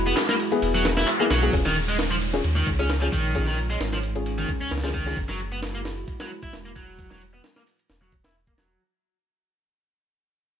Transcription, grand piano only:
0.52 1.17 B3 medium
0.52 1.17 E4 medium
0.52 1.17 G#4 loud
1.20 1.28 B3 medium
1.20 1.28 E4 medium
1.20 1.28 G#4 loud
1.42 1.48 B3 medium
1.42 1.48 E4 medium
1.42 1.48 G#4 loud
1.53 1.63 C#4 medium
1.53 1.63 F4 medium
1.53 1.63 G#4 medium
2.33 2.39 C#4 medium
2.33 2.39 F4 medium
2.33 2.39 G#4 loud
2.79 2.84 C#4 medium
2.79 2.84 F4 medium
2.79 2.84 G#4 loud
3.02 3.07 C#4 medium
3.02 3.07 F4 medium
3.02 3.07 G#4 medium
3.35 3.41 C#4 medium
3.35 3.41 F4 medium
3.35 3.41 G#4 loud
4.15 4.81 C#4 medium
4.15 4.81 F4 medium
4.15 4.81 G#4 medium
4.83 4.92 C#4 medium
4.83 4.92 F4 medium
4.83 4.92 G#4 medium
5.06 5.12 C#4 medium
5.06 5.12 F4 medium
5.06 5.12 G#4 medium

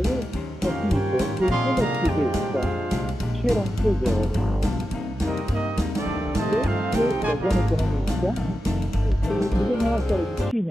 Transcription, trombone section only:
0.61 0.88 A#3 medium
0.61 0.88 C#4 medium
0.61 0.88 F4 medium
0.90 1.33 A#3 medium
0.90 1.33 C#4 medium
0.90 1.33 G4 medium
1.37 1.48 C#3 medium
1.37 1.48 G3 medium
1.37 1.48 A#3 medium
1.47 1.74 F3 loud
1.47 1.75 G#3 loud
1.47 1.74 C4 loud
1.76 2.03 D3 medium
1.76 2.03 F3 medium
1.76 2.03 A#3 medium
2.06 2.52 G#3 medium
2.06 2.52 D4 medium
2.06 2.52 G4 medium
2.53 3.10 G#3 medium
2.53 3.09 D4 medium
2.53 3.09 F4 medium
5.22 5.49 G3 medium
5.22 5.48 A#3 medium
5.22 5.48 D#4 medium
5.51 5.77 G3 medium
5.51 5.77 A#3 medium
5.51 5.77 D#4 medium
5.96 6.33 D#3 medium
5.96 6.33 A3 medium
5.96 6.33 D4 medium
6.35 6.64 C3 medium
6.35 6.64 D#3 medium
6.35 6.63 A3 medium
6.64 6.93 A3 medium
6.64 6.93 C4 medium
6.64 6.93 F4 medium
6.94 7.22 C4 medium
6.94 7.23 D#4 medium
6.94 7.22 G4 medium
7.21 7.29 D3 medium
7.21 7.29 F3 loud
7.21 7.30 G#3 loud
7.39 7.66 D3 medium
7.39 7.66 F3 medium
7.39 7.66 A#3 medium

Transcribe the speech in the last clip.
avevo capito che in quella chiesetta c'era un tesoro e che da buon economista eh, eh, bisognava stare vicini